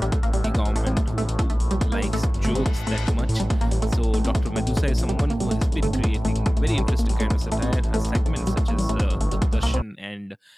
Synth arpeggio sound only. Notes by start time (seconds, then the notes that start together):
0.02 G3
0.12 A3
0.23 A#3
0.34 G3
0.44 A3
0.76 A3
0.86 C4
0.97 A3
1.18 A3
1.39 A3
1.50 A3
1.71 G3
1.81 A3
1.92 A#3
2.02 G3
2.13 A3
2.45 A3
2.55 C4
2.66 A3
2.87 A3
3.08 A3
3.19 A3
3.40 G3
3.50 A3
3.61 A#3
3.71 G3
3.82 A3
4.14 A3
4.25 C4
4.35 A3
4.56 A3
4.77 A3
4.88 A3
5.09 G3
5.19 A3
5.30 A#3
5.40 G3
5.51 A3
5.83 A3
5.93 C4
6.04 A3
6.25 A3
6.46 A3
6.57 A3
6.78 G3
6.88 A3
6.99 A#3
7.10 G3
7.20 A3
7.52 A3
7.63 C4
7.73 A3
7.94 A3
8.15 A3
8.26 A3
8.47 G3
8.57 A3
8.68 A#3
8.79 G3
8.89 A3
9.21 A3
9.32 G3
9.42 G3
9.53 A3
9.63 A#3
9.74 C4